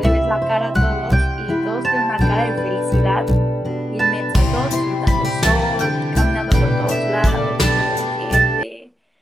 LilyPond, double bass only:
\new Staff \with { instrumentName = "Double bass" } { \clef bass \time 6/8 \key c \lydian \tempo 4. = 56 c,8 r8 c,16 r16 c,4. | b,,8 r8 b,,16 r16 b,,4. | c,4. c,4 c,8 | b,,4. b,,4 b,,8 | }